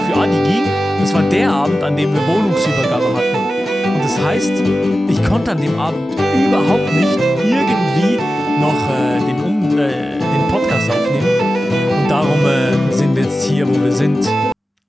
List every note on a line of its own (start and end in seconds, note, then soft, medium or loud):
0.00 0.14 D3 medium
0.00 0.14 F#3 medium
0.00 0.15 A3 medium
0.00 0.14 D4 medium
0.00 0.15 F#4 medium
0.00 0.14 A4 medium
0.13 0.48 G2 medium
0.13 0.49 D3 medium
0.13 0.47 G3 medium
0.13 0.48 B3 medium
0.13 0.49 D4 medium
0.13 1.83 G4 medium
0.13 0.49 G4 medium
0.48 0.64 G3 medium
0.48 0.64 B3 soft
0.48 0.64 D4 medium
0.48 0.65 G4 medium
0.64 0.99 G2 medium
0.64 0.99 D3 medium
0.64 0.97 G3 medium
0.64 0.98 B3 medium
0.64 0.99 D4 medium
0.64 1.00 G4 medium
0.98 1.14 G3 medium
0.98 1.14 B3 medium
0.98 1.15 D4 medium
0.98 1.15 G4 medium
1.14 1.49 G2 medium
1.14 1.49 D3 medium
1.14 1.47 G3 medium
1.14 1.49 B3 medium
1.14 1.49 D4 medium
1.14 1.50 G4 medium
1.48 1.64 G3 medium
1.48 1.65 B3 medium
1.48 1.66 D4 medium
1.48 1.66 G4 medium
1.65 1.99 G2 medium
1.65 1.99 D3 medium
1.65 1.97 G3 medium
1.65 1.98 B3 medium
1.65 2.00 D4 medium
1.65 2.00 G4 medium
1.99 2.15 G3 medium
1.99 2.15 B3 medium
1.99 2.16 D4 medium
1.99 2.16 G4 medium
2.14 2.33 A2 medium
2.14 2.31 E3 medium
2.14 2.32 C4 medium
2.14 2.33 E4 medium
2.14 2.47 A4 medium
2.14 2.34 A4 medium
2.32 2.41 E3 medium
2.32 2.41 C4 soft
2.32 2.41 E4 medium
2.32 2.39 A4 medium
2.40 2.58 C4 soft
2.40 2.57 E4 soft
2.40 2.55 A4 soft
2.49 2.66 C5 medium
2.56 2.64 C4 soft
2.56 2.65 E4 soft
2.56 2.65 A4 medium
2.64 2.83 A2 medium
2.64 2.82 E3 medium
2.64 2.83 C4 medium
2.64 2.84 E4 medium
2.64 2.85 A4 medium
2.64 2.85 E5 loud
2.83 2.91 E3 medium
2.83 2.92 C4 medium
2.83 2.92 E4 medium
2.83 2.90 A4 medium
2.83 2.98 D5 medium
2.91 3.09 C4 soft
2.91 3.07 E4 soft
2.91 3.06 A4 medium
2.99 3.14 C5 medium
3.07 3.16 C4 soft
3.07 3.16 E4 soft
3.07 3.15 A4 soft
3.15 3.32 G3 medium
3.15 3.34 B3 medium
3.15 3.34 E4 medium
3.15 3.35 F#4 medium
3.15 3.35 B4 medium
3.34 3.42 G3 soft
3.34 3.42 B3 medium
3.34 3.42 E4 medium
3.34 3.40 F#4 medium
3.34 3.51 A4 medium
3.41 3.59 B3 soft
3.41 3.58 E4 soft
3.41 3.56 F#4 soft
3.50 3.64 B4 medium
3.57 3.65 B3 soft
3.57 3.66 E4 soft
3.57 3.65 F#4 soft
3.65 3.83 G3 medium
3.65 3.84 B3 medium
3.65 3.85 E4 medium
3.65 3.85 F#4 medium
3.65 3.85 B4 medium
3.84 3.92 G3 soft
3.84 3.93 B3 medium
3.84 3.92 E4 medium
3.84 3.90 F#4 medium
3.84 4.01 G4 medium
3.92 4.09 B3 soft
3.92 4.08 E4 soft
3.92 4.07 F#4 soft
3.99 4.18 A4 medium
4.08 4.16 B3 soft
4.08 4.16 E4 soft
4.08 4.16 F#4 soft
4.15 4.34 G2 medium
4.15 4.35 D3 medium
4.15 4.32 G3 medium
4.15 4.33 B3 medium
4.15 4.34 D4 medium
4.15 4.35 G4 medium
4.15 4.85 B4 medium
4.33 4.42 G3 soft
4.33 4.41 B3 medium
4.33 4.40 D4 medium
4.33 4.39 G4 medium
4.40 4.58 G3 soft
4.40 4.58 B3 soft
4.40 4.56 D4 medium
4.40 4.55 G4 soft
4.56 4.64 G3 medium
4.56 4.65 B3 medium
4.56 4.65 D4 medium
4.56 4.65 G4 medium
4.65 4.84 G2 medium
4.65 4.84 D3 medium
4.65 4.81 G3 medium
4.65 4.83 B3 medium
4.65 4.84 D4 medium
4.65 4.85 G4 medium
4.83 4.92 G3 medium
4.83 4.92 B3 medium
4.83 4.91 D4 medium
4.83 4.90 G4 medium
4.91 5.09 G3 soft
4.91 5.08 B3 soft
4.91 5.07 D4 medium
4.91 5.06 G4 medium
5.07 5.16 G3 soft
5.07 5.16 B3 medium
5.07 5.16 D4 medium
5.07 5.16 G4 medium
5.16 5.35 A2 medium
5.16 5.32 E3 medium
5.16 5.34 C4 medium
5.16 5.35 E4 medium
5.16 5.36 A4 medium
5.34 5.42 E3 soft
5.34 5.43 C4 medium
5.34 5.42 E4 medium
5.34 5.40 A4 medium
5.41 5.60 C4 soft
5.41 5.58 E4 soft
5.41 5.57 A4 soft
5.58 5.66 C4 soft
5.58 5.67 E4 soft
5.58 5.66 A4 medium
5.66 5.85 A2 medium
5.66 5.84 E3 medium
5.66 5.86 C4 medium
5.66 5.86 E4 medium
5.66 5.87 A4 medium
5.85 5.93 E3 medium
5.85 5.94 C4 medium
5.85 5.93 E4 medium
5.85 5.91 A4 medium
5.93 6.10 C4 soft
5.93 6.10 E4 soft
5.93 6.08 A4 soft
6.09 6.18 C4 soft
6.09 6.18 E4 soft
6.09 6.17 A4 soft
6.17 6.36 G2 medium
6.17 6.36 D3 medium
6.17 6.34 G3 medium
6.17 6.35 B3 medium
6.17 6.36 D4 medium
6.17 6.54 G4 medium
6.17 6.37 G4 medium
6.35 6.44 G3 medium
6.35 6.44 B3 medium
6.35 6.43 D4 medium
6.35 6.42 G4 medium
6.43 6.61 G3 soft
6.43 6.60 B3 soft
6.43 6.59 D4 soft
6.43 6.57 G4 soft
6.53 6.89 B4 medium
6.59 6.66 G3 soft
6.59 6.67 B3 soft
6.59 6.67 D4 soft
6.59 6.67 G4 soft
6.67 6.86 G2 medium
6.67 6.86 D3 medium
6.67 6.84 G3 medium
6.67 6.85 B3 medium
6.67 6.86 D4 medium
6.67 6.87 G4 medium
6.85 6.94 G3 soft
6.85 6.94 B3 medium
6.85 6.94 D4 medium
6.85 6.92 G4 medium
6.85 7.03 E5 medium
6.94 7.11 G3 soft
6.94 7.10 B3 soft
6.94 7.09 D4 soft
6.94 7.08 G4 medium
7.02 7.17 D5 medium
7.09 7.18 G3 soft
7.09 7.18 B3 soft
7.09 7.18 D4 medium
7.09 7.17 G4 soft
7.18 7.37 C3 medium
7.18 7.35 E3 medium
7.18 7.37 G3 medium
7.18 7.38 E4 medium
7.18 7.38 G4 medium
7.18 7.35 C5 medium
7.36 7.44 E3 medium
7.36 7.45 G3 medium
7.36 7.45 E4 medium
7.36 7.43 G4 medium
7.36 7.54 B4 medium
7.44 7.62 G3 soft
7.44 7.61 E4 soft
7.44 7.59 G4 soft
7.52 7.69 A4 medium
7.60 7.68 G3 soft
7.60 7.69 E4 soft
7.60 7.68 G4 soft
7.67 7.87 C3 medium
7.67 7.85 E3 medium
7.67 7.86 G3 medium
7.67 7.88 E4 medium
7.67 8.04 G4 medium
7.67 7.88 G4 medium
7.86 7.95 E3 soft
7.86 7.95 G3 soft
7.86 7.95 E4 soft
7.86 7.93 G4 medium
7.94 8.12 G3 soft
7.94 8.10 E4 soft
7.94 8.09 G4 soft
8.02 8.20 B4 medium
8.10 8.19 G3 soft
8.10 8.19 E4 soft
8.10 8.18 G4 soft
8.18 8.36 D3 medium
8.18 8.38 A3 medium
8.18 8.38 D4 medium
8.18 8.39 F#4 medium
8.18 9.19 A4 medium
8.37 8.45 D3 soft
8.37 8.46 A3 soft
8.37 8.46 D4 medium
8.37 8.43 F#4 medium
8.45 8.62 A3 soft
8.45 8.61 D4 medium
8.45 8.59 F#4 medium
8.60 8.68 A3 soft
8.60 8.69 D4 medium
8.60 8.69 F#4 medium
8.68 8.85 D3 medium
8.68 8.87 A3 medium
8.68 8.88 D4 medium
8.68 8.89 F#4 medium
8.87 8.95 D3 medium
8.87 8.96 A3 medium
8.87 8.96 D4 medium
8.87 8.94 F#4 medium
8.95 9.13 A3 soft
8.95 9.11 D4 medium
8.95 9.10 F#4 medium
9.11 9.19 A3 soft
9.11 9.20 D4 soft
9.11 9.19 F#4 medium
9.19 9.36 D3 medium
9.19 9.37 A3 medium
9.19 9.38 D4 medium
9.19 9.39 F#4 medium
9.38 9.46 D3 medium
9.38 9.46 A3 medium
9.38 9.46 D4 medium
9.38 9.44 F#4 medium
9.45 9.63 A3 soft
9.45 9.62 D4 soft
9.45 9.60 F#4 soft
9.61 9.70 A3 soft
9.61 9.71 D4 soft
9.61 9.70 F#4 soft
9.70 9.87 D3 medium
9.70 9.88 A3 medium
9.70 9.89 D4 medium
9.70 9.90 F#4 medium
9.88 9.96 D3 soft
9.88 9.97 A3 medium
9.88 9.97 D4 medium
9.88 9.95 F#4 medium
9.96 10.13 A3 soft
9.96 10.12 D4 soft
9.96 10.10 F#4 soft
10.11 10.20 A3 soft
10.11 10.21 D4 soft
10.11 10.20 F#4 soft
10.20 10.39 A2 medium
10.20 10.38 E3 medium
10.20 10.39 A3 medium
10.20 10.39 C4 medium
10.20 10.40 E4 medium
10.20 10.56 A4 medium
10.39 10.47 E3 medium
10.39 10.47 A3 medium
10.39 10.47 C4 medium
10.39 10.45 E4 soft
10.46 10.64 A3 soft
10.46 10.63 C4 soft
10.46 10.61 E4 medium
10.54 10.71 C5 medium
10.62 10.70 A3 soft
10.62 10.70 C4 soft
10.62 10.70 E4 soft
10.69 10.89 A2 medium
10.69 10.87 E3 medium
10.69 10.88 A3 medium
10.69 10.89 C4 medium
10.69 10.90 E4 medium
10.69 10.89 E5 medium
10.88 10.97 E3 medium
10.88 10.97 A3 medium
10.88 10.96 C4 medium
10.88 10.95 E4 medium
10.88 11.06 D5 medium
10.96 11.14 A3 soft
10.96 11.12 C4 soft
10.96 11.11 E4 medium
11.05 11.20 C5 medium
11.12 11.21 A3 soft
11.12 11.21 C4 soft
11.12 11.21 E4 soft
11.20 11.39 B2 medium
11.20 11.37 E3 medium
11.20 11.39 G3 medium
11.20 11.40 B3 medium
11.20 11.40 E4 medium
11.20 11.41 B4 medium
11.39 11.47 E3 medium
11.39 11.48 G3 medium
11.39 11.47 B3 soft
11.39 11.45 E4 medium
11.39 11.56 A4 medium
11.47 11.64 G3 soft
11.47 11.63 B3 soft
11.47 11.61 E4 soft
11.55 11.70 B4 medium
11.62 11.70 G3 soft
11.62 11.71 B3 soft
11.62 11.71 E4 soft
11.70 11.89 B2 medium
11.70 11.88 E3 medium
11.70 11.89 G3 medium
11.70 11.90 B3 medium
11.70 11.91 E4 medium
11.70 11.88 B4 medium
11.89 11.98 E3 medium
11.89 11.98 G3 soft
11.89 11.98 B3 medium
11.89 11.96 E4 medium
11.89 12.06 G4 medium
11.98 12.15 G3 soft
11.98 12.14 B3 soft
11.98 12.13 E4 soft
12.05 12.21 A4 medium
12.14 12.22 G3 soft
12.14 12.23 B3 soft
12.14 12.22 E4 soft
12.22 12.41 C3 medium
12.22 12.39 E3 medium
12.22 12.40 G3 medium
12.22 12.41 C4 medium
12.22 12.42 E4 medium
12.22 12.87 B4 medium
12.41 12.48 E3 soft
12.41 12.49 G3 medium
12.41 12.49 C4 soft
12.41 12.47 E4 medium
12.48 12.65 C4 soft
12.48 12.63 E4 medium
12.64 12.72 G3 soft
12.64 12.73 C4 soft
12.64 12.72 E4 medium
12.73 12.91 C3 medium
12.73 12.89 E3 medium
12.73 12.90 G3 medium
12.73 12.91 C4 medium
12.73 12.92 E4 medium
12.90 12.99 E3 medium
12.90 12.99 G3 medium
12.90 12.99 C4 medium
12.90 12.97 E4 medium
12.98 13.15 G3 soft
12.98 13.14 C4 medium
12.98 13.12 E4 medium
13.13 13.22 G3 soft
13.13 13.23 C4 medium
13.13 13.22 E4 medium
13.22 13.41 G2 medium
13.22 13.41 D3 medium
13.22 13.40 G3 medium
13.22 13.41 B3 medium
13.22 13.42 D4 medium
13.22 13.42 G4 medium
13.41 13.49 G3 soft
13.41 13.50 B3 medium
13.41 13.49 D4 medium
13.41 13.47 G4 medium
13.49 13.66 G3 soft
13.49 13.66 B3 soft
13.49 13.65 D4 soft
13.49 13.64 G4 soft
13.65 13.73 G3 soft
13.65 13.73 B3 medium
13.65 13.73 D4 medium
13.65 13.73 G4 medium
13.73 13.92 G2 medium
13.73 13.92 D3 medium
13.73 13.90 G3 medium
13.73 13.91 B3 medium
13.73 13.92 D4 medium
13.73 13.93 G4 medium
13.91 13.99 G3 medium
13.91 13.99 B3 soft
13.91 13.98 D4 medium
13.91 13.97 G4 medium
13.99 14.16 G3 soft
13.99 14.16 B3 soft
13.99 14.15 D4 soft
13.99 14.14 G4 medium
14.15 14.23 G3 soft
14.15 14.24 B3 soft
14.15 14.24 D4 soft
14.15 14.23 G4 medium
14.23 14.42 A2 medium
14.23 14.41 A3 medium
14.23 14.41 C4 medium
14.23 14.43 E4 medium
14.23 14.52 A4 medium
14.23 14.43 B4 medium
14.42 14.50 A3 medium
14.42 14.50 C4 soft
14.42 14.50 E4 soft
14.42 14.48 B4 medium
14.49 14.52 B4 soft